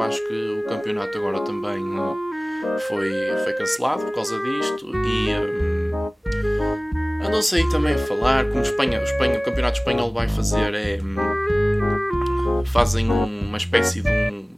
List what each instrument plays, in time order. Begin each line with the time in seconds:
0.00 accordion G#3 C#4 F4, clarinet G#4
0.65 accordion G#3 C#4 F4
1.00 clarinet A#4
1.16 clarinet G#4
1.33 accordion G#3 C#4 F4, clarinet F4
1.65 clarinet F4
1.97 accordion G#3 C#4 F4
2.32 clarinet D#4
2.62 accordion G3 A#3 D#4, clarinet C5
2.96 clarinet A#4
3.11 clarinet C5
3.28 accordion G3 A#3 D#4
3.60 clarinet A#4
3.93 accordion G3 A#3 D#4, clarinet G#4
4.26 clarinet G4
4.60 accordion G3 A#3 D#4
4.93 upright bass G#1, clarinet F#4
5.26 accordion G#3 C4 D#4, clarinet G#4
5.59 upright bass D#2
5.92 accordion G#3 C4 D#4
6.25 upright bass G#1, clarinet A#4
6.43 clarinet G#4
6.58 accordion G#3 C4 D#4, clarinet D#4
6.92 upright bass D#2, clarinet D#4
7.24 accordion G#3 C4 D#4, clarinet D#4
7.57 upright bass C#2, clarinet F4
7.84 clarinet A#4
7.90 accordion G#3 C#4 F4, clarinet G#4
8.22 upright bass G#1
8.54 accordion G#3 C#4 F4, clarinet G#4
8.87 upright bass C#2, clarinet C#5
9.20 accordion G#3 C#4 F4
9.53 upright bass A#1
9.86 upright bass G#1, accordion G#3 C#4 F4
10.19 upright bass G#1
10.51 accordion G#3 C4 D#4
10.84 upright bass D#2
11.16 accordion G#3 C4 D#4, clarinet G4
11.47 upright bass G#1, clarinet G#4
11.74 clarinet G#4
11.80 accordion G#3 C4 F4, clarinet G4
12.10 upright bass C2, clarinet F4
12.45 accordion G#3 C4 F4
12.78 upright bass F#1
13.08 accordion A#3 C#4 F#4
13.41 upright bass F2
13.73 accordion A#3 C#4 F#4, clarinet A#4
14.05 upright bass A#1, clarinet D5